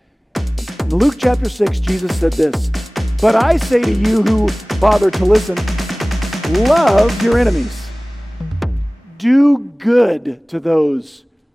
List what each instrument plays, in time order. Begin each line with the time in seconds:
0.36 kick, snare, closed hi-hat
0.47 closed hi-hat
0.58 analog synth bass A1, open hi-hat
0.69 snare, closed hi-hat
0.80 kick, closed hi-hat
0.90 closed hi-hat
1.01 analog synth bass A1, snare, open hi-hat
1.12 closed hi-hat
1.23 kick, snare, closed hi-hat
1.34 closed hi-hat
1.45 analog synth bass A1, open hi-hat
1.56 closed hi-hat
1.66 kick, closed hi-hat
1.77 closed hi-hat
1.88 analog synth bass A1, snare, open hi-hat
1.99 closed hi-hat
2.10 kick, snare, closed hi-hat
2.21 closed hi-hat
2.32 analog synth bass A1, open hi-hat
2.43 closed hi-hat
2.53 kick, closed hi-hat
2.64 closed hi-hat
2.75 analog synth bass A1, snare, open hi-hat
2.86 closed hi-hat
2.97 kick, snare, closed hi-hat
3.08 closed hi-hat
3.19 analog synth bass A1, open hi-hat
3.30 snare, closed hi-hat
3.40 kick, closed hi-hat
3.51 closed hi-hat
3.62 analog synth bass A1, snare, open hi-hat
3.73 closed hi-hat
3.84 kick, snare, closed hi-hat
3.95 closed hi-hat
4.06 analog synth bass G1, snare, open hi-hat
4.16 closed hi-hat
4.27 kick, snare, closed hi-hat
4.38 closed hi-hat
4.49 analog synth bass G1, snare, open hi-hat
4.60 closed hi-hat
4.71 kick, snare, closed hi-hat
4.82 closed hi-hat
4.92 analog synth bass G1, snare, open hi-hat
5.03 closed hi-hat
5.14 kick, snare, closed hi-hat
5.25 closed hi-hat
5.36 analog synth bass G1, snare, open hi-hat
5.47 closed hi-hat
5.58 kick, snare, closed hi-hat
5.69 snare, closed hi-hat
5.79 analog synth bass G1, snare, open hi-hat
5.90 snare, closed hi-hat
6.01 kick, snare, closed hi-hat
6.12 snare, closed hi-hat
6.23 analog synth bass G1, snare, open hi-hat
6.34 snare, closed hi-hat
6.45 kick, snare, closed hi-hat
6.56 snare, closed hi-hat
6.66 analog synth bass G1, snare, open hi-hat
6.77 snare, closed hi-hat
6.88 kick, snare, closed hi-hat
6.99 snare, closed hi-hat
7.10 analog synth bass G1, snare, open hi-hat
7.21 snare, closed hi-hat
7.32 analog synth bass A1, kick, crash
8.40 mid tom
8.51 floor tom
8.62 kick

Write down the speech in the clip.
In Luke chapter 6, Jesus said this But I say to you who bother to listen, love your enemies, do good to those